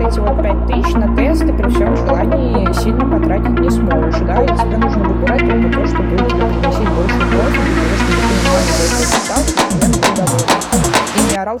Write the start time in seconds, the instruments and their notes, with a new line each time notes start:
Already playing: analog synth bass A#1
0.04 synth arpeggio sound A#3
0.27 synth arpeggio sound C#4
0.39 synth arpeggio sound E4
0.50 synth arpeggio sound E4
0.72 synth arpeggio sound B3
0.84 synth arpeggio sound F4
0.95 synth arpeggio sound A#3
1.18 synth arpeggio sound C#4
1.29 synth arpeggio sound E4
1.41 synth arpeggio sound E4
1.63 synth arpeggio sound B3
1.75 synth arpeggio sound F4
1.86 analog synth bass A#1, synth arpeggio sound A#3
2.09 synth arpeggio sound C#4
2.20 synth arpeggio sound E4
2.32 synth arpeggio sound E4
2.54 synth arpeggio sound B3
2.66 synth arpeggio sound F4
2.77 synth arpeggio sound A#3
3.00 synth arpeggio sound C#4
3.11 synth arpeggio sound E4
3.23 synth arpeggio sound E4
3.45 synth arpeggio sound B3
3.57 synth arpeggio sound F4
3.68 synth arpeggio sound A#3
3.91 synth arpeggio sound C#4
4.02 synth arpeggio sound E4
4.13 synth arpeggio sound E4
4.36 synth arpeggio sound B3
4.48 synth arpeggio sound F4
4.59 synth arpeggio sound A#3
4.82 synth arpeggio sound C#4
4.93 synth arpeggio sound E4
5.04 synth arpeggio sound E4
5.27 synth arpeggio sound B3
5.39 synth arpeggio sound F4
5.50 synth arpeggio sound A#3, riser
5.72 synth arpeggio sound C#4
5.84 synth arpeggio sound E4
5.95 synth arpeggio sound E4
6.18 synth arpeggio sound B3
6.29 synth arpeggio sound F4
6.41 synth arpeggio sound A#3
6.63 synth arpeggio sound C#4
6.75 synth arpeggio sound E4
6.86 synth arpeggio sound E4
7.09 synth arpeggio sound B3
7.20 synth arpeggio sound F4
7.32 synth arpeggio sound A#3
7.54 synth arpeggio sound C#4
7.66 synth arpeggio sound E4
7.77 synth arpeggio sound E4
8.00 synth arpeggio sound B3
8.11 synth arpeggio sound F4
8.22 synth arpeggio sound A#3
8.45 synth arpeggio sound C#4
8.57 synth arpeggio sound E4
8.68 synth arpeggio sound E4
8.91 synth arpeggio sound B3
9.02 synth arpeggio sound F4
9.13 synth arpeggio sound A#3, kick, clap, closed hi-hat, riser
9.25 closed hi-hat
9.36 analog synth bass A#1, synth arpeggio sound C#4, open hi-hat
9.48 synth arpeggio sound E4, closed hi-hat
9.59 synth arpeggio sound E4, kick, clap, closed hi-hat
9.70 analog synth bass A#1, closed hi-hat, mid tom
9.81 analog synth bass A#1, synth arpeggio sound B3, mid tom, open hi-hat
9.93 synth arpeggio sound F4, closed hi-hat
10.04 synth arpeggio sound A#3, kick, clap, closed hi-hat
10.16 closed hi-hat, mid tom
10.27 analog synth bass A#2, synth arpeggio sound C#4, open hi-hat
10.39 synth arpeggio sound E4, closed hi-hat
10.50 synth arpeggio sound E4, kick, clap, closed hi-hat
10.61 closed hi-hat
10.72 analog synth bass A#1, synth arpeggio sound B3, mid tom, open hi-hat
10.84 synth arpeggio sound F4, closed hi-hat
10.95 synth arpeggio sound A#3, kick, clap, closed hi-hat
11.07 closed hi-hat
11.18 analog synth bass A#1, synth arpeggio sound C#4, kick, open hi-hat
11.29 synth arpeggio sound E4, closed hi-hat